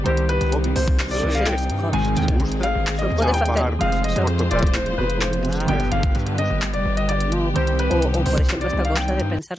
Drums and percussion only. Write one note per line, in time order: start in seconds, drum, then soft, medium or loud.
0.06 closed hi-hat medium
0.17 closed hi-hat medium
0.29 closed hi-hat medium
0.41 closed hi-hat medium
0.52 closed hi-hat medium
0.64 closed hi-hat medium
0.76 open hi-hat medium
0.88 kick medium
0.99 clap loud
0.99 closed hi-hat medium
1.11 closed hi-hat medium
1.35 closed hi-hat medium
1.46 clap loud
1.46 closed hi-hat medium
1.58 closed hi-hat medium
1.70 closed hi-hat medium
1.93 closed hi-hat medium
2.05 closed hi-hat medium
2.17 closed hi-hat medium
2.28 kick medium
2.28 closed hi-hat medium
2.40 closed hi-hat medium
2.52 closed hi-hat medium
2.63 closed hi-hat medium
2.87 clap loud
2.87 closed hi-hat medium
2.99 closed hi-hat medium
3.22 closed hi-hat medium
3.34 closed hi-hat medium
3.46 closed hi-hat medium
3.57 closed hi-hat medium
3.81 closed hi-hat medium
3.92 closed hi-hat medium
4.04 closed hi-hat medium
4.16 closed hi-hat medium
4.27 closed hi-hat medium
4.39 closed hi-hat medium
4.51 closed hi-hat medium
4.51 open hi-hat medium
4.59 kick medium
4.59 closed hi-hat medium
4.67 closed hi-hat medium
4.74 clap loud
4.74 closed hi-hat medium
4.86 closed hi-hat medium
5.10 closed hi-hat medium
5.21 clap loud
5.21 closed hi-hat medium
5.33 closed hi-hat medium
5.45 closed hi-hat medium
5.53 closed hi-hat medium
5.60 closed hi-hat medium
5.68 closed hi-hat medium
5.80 closed hi-hat medium
5.92 closed hi-hat medium
6.03 kick medium
6.03 closed hi-hat medium
6.15 closed hi-hat medium
6.27 closed hi-hat medium
6.38 closed hi-hat medium
6.62 clap loud
6.62 closed hi-hat medium
6.74 closed hi-hat medium
6.97 closed hi-hat medium
7.09 closed hi-hat medium
7.20 closed hi-hat medium
7.32 closed hi-hat medium
7.56 closed hi-hat medium
7.67 closed hi-hat medium
7.79 closed hi-hat medium
7.91 closed hi-hat medium
8.02 closed hi-hat medium
8.14 closed hi-hat medium
8.26 open hi-hat medium
8.38 kick medium
8.49 clap loud
8.49 closed hi-hat medium
8.61 closed hi-hat medium
8.85 closed hi-hat medium
8.96 clap loud
8.96 closed hi-hat medium
9.08 closed hi-hat medium
9.20 closed hi-hat medium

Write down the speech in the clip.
por hobby, non? Eso sí, é, eso é un hobby. Se che eso, gusta, eso pode facer, pagar o sea, eso, por tocar nun grupo de música, claro, se é o que claro, che gusta, non? Claro, no, o, o por exemplo esta cousa de pensar